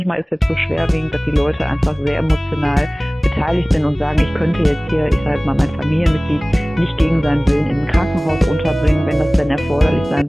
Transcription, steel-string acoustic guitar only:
4.17 E3 G#3 C#4 G#4 B4
4.64 G#3 C#4 G#4 B4
4.87 C#4 G#4 B4
5.11 G#3 C#4 G#4 B4
5.34 C#4 G#4 B4
5.58 G#3 C#4 G#4 B4
6.05 E3 G#3 C#4 G#4 B4
6.52 G#3 C#4 G#4 B4
6.76 C#4 G#4 B4
6.99 G#3 C#4 G#4 B4
7.22 C#4 G#4 B4
7.45 G#3 C#4 G#4 B4
7.93 F#3 C#4 E4 B4
8.39 F#3 C#4 E4 B4
8.64 C#4 E4 B4
8.87 F#3 C#4 E4 B4
9.10 C#4 E4 B4
9.57 C#4 E4 B4
9.80 F#3 C#4 E4 B4

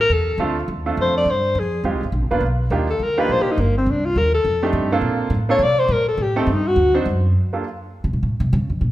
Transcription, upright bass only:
0.09 E2
0.38 D2
0.68 D#2
0.97 F2
1.25 G2
1.55 F2
1.84 D#2
1.94 C2
2.03 G#1
2.12 A#1
2.21 G#1
2.31 F1
2.40 B1
2.70 D#2
2.99 D2
3.29 A#1
3.46 muted upright bass stroke
3.58 G1
3.86 C2
4.15 D#2
4.44 F2
4.73 G2
5.01 A#2
5.30 A2
5.59 C3
5.88 A#2
6.18 A2
6.47 G2
6.76 D2
7.05 F#2
8.04 C3
8.13 A#2
8.23 A2
8.40 C3
8.53 C#3
8.70 F2
8.81 A#2

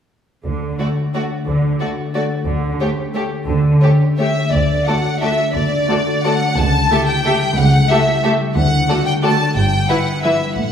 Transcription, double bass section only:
0.45 D2
1.46 D2
2.46 D2
3.47 D2
4.54 D2
5.55 D2
6.57 C#2
7.57 C#2
8.56 D2
9.55 G1
10.57 A1

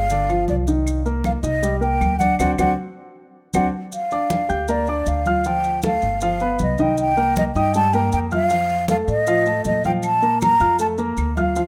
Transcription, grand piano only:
0.11 D3 D4
0.29 F3 F4
0.68 D#3 D#4
1.06 A#3 A#4
1.43 D#4 D#5
1.62 G3 G4
1.81 A#3 A#4
2.20 D4 D5
2.40 C4 D4 F#4
2.59 C4 D4 F#4
3.55 C4 D4 F#4
4.12 D4 D5 D6
4.49 G4 G5 G6
4.68 A#3 A#4 A#5
4.88 D4 D5 D6
5.26 F4 F5 F6
5.46 F3 F4 F5
5.84 A3 A4 A5
6.22 F3 F4 F5
6.41 B3 B4 B5
6.79 D#3 D#4 D#5
7.17 A#3 A#4 A#5
7.56 D#4 D#5 D#6
7.75 G3 G4 G5
7.94 A#3 A#4 A#5
8.32 F4 F5 F6
8.50 F3 F4 F5
8.89 A3 A4 A5
9.27 F3 F4 F5
9.46 A3 A4 A5
9.85 F3 F4 F5
10.22 A#3 A#4 A#5
10.60 F4 F5 F6
10.79 A3 A4 A5
10.98 A#3 A#4 A#5
11.37 F4 F5 F6
11.56 F3 F4 F5

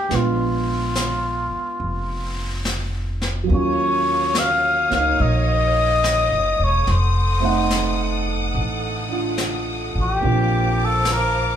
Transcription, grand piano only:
Already playing: A#3 C4 D4 D#4
0.09 G#3 B3 D4
0.14 F4
3.43 F#3 A#3
3.51 C#4 F4
4.90 A#3 D#4
7.40 A3 C4 D#4
7.45 F#5
9.09 D4 F4
10.21 A#3 C4 D4 F4

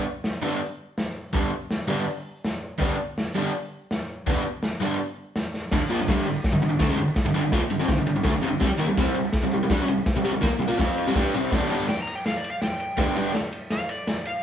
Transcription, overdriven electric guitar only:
0.42 G2 D3 G3 B3 D4
1.33 G2 D3 G3 B3 D4
1.88 G2 D3 G3 B3 D4
2.79 G2 D3 G3 B3 D4
3.35 G2 D3 G3 B3 D4
4.27 G2 D3 G3 B3 D4
4.80 G2 D3 G3 B3 D4
5.73 G2 D3
5.83 muted overdriven electric guitar stroke
5.90 A#2 F3
6.00 G2 D3
6.09 G2 D3 G3
6.27 G2 D3
6.36 muted overdriven electric guitar stroke
6.53 G2 D3
6.62 G2 D3
6.69 G2 D3
6.79 D3 A3
6.89 C#3 G#3
6.98 G2 D3
7.08 muted overdriven electric guitar stroke
7.25 G2 D3
7.34 G2 D3
7.44 G2 D3
7.52 A#2 F3
7.62 muted overdriven electric guitar stroke
7.71 G2 D3
7.79 F3 C4
7.88 G2 D3
7.97 G2 D3
8.06 G2 D3
8.16 G2 D3
8.23 D3 A3
8.33 G2 D3
8.42 F2 C3
8.50 G2 D3
8.61 C3 G3
8.70 muted overdriven electric guitar stroke
8.79 D#3 A#3
8.89 C3 G3
8.98 C3 G3 C4
9.15 C3 G3
9.25 muted overdriven electric guitar stroke
9.43 C3 G3
9.53 C3 G3
9.63 C3 G3
9.71 G3 D4
9.80 F#3 C#4
9.89 C3 G3
9.98 muted overdriven electric guitar stroke
10.16 C3 G3
10.24 C3 G3
10.33 C3 G3
10.41 D#3 A#3
10.49 muted overdriven electric guitar stroke
10.59 C3 G3
10.68 A#3 F4
10.77 F3 C4 F4
11.07 C3 G3
11.15 G3 D4 G4
11.34 C3 G3 C4
11.51 G2 D3 G3 B3 D4
11.69 G2 D3 G3 B3 D4
12.97 G2 D3 G3 B3 D4
13.16 G2 D3 G3 B3 D4

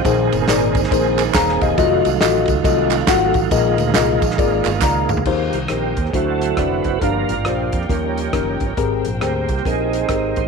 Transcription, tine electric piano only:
Already playing: F5
0.06 A#2 D#4 G#4 A#4 C5
0.49 D#4 G#4 A#4 D5
0.92 D#4 G#4 A#4 C5
1.35 G#4 F5 A#5
1.62 G4 D#5 F5
1.78 F4 F#4 A4 D#5
2.21 F4 F#4 A4 D#5
2.64 F4 F#4 A4 D#5
3.08 F4 F#4 A4 F#5
3.52 A#2 F4 G#4 A#4 D#5
3.95 F4 G#4 A#4 D#5
4.38 F4 G#4 A#4 D5
4.83 D5 A#5
5.11 G#4 F5
5.27 D#3 D#4 G4 A#4 C5
5.70 D#4 G4 A#4 C5
6.14 D3 D4 F#4 A4 C5
6.58 D4 F#4 A4 D5
7.02 G2 D4 F4 G4 A#4
7.45 D4 F4 G4 C5
7.89 D#3 C#4 D#4 G4 A#4
8.33 C#4 D#4 G4 A#4
8.78 G#2 C4 G4 G#4 A#4
9.20 C4 G4 G#4 C5
9.66 C4 G4 G#4 A#4
10.10 C4 G4 G#4 A#4

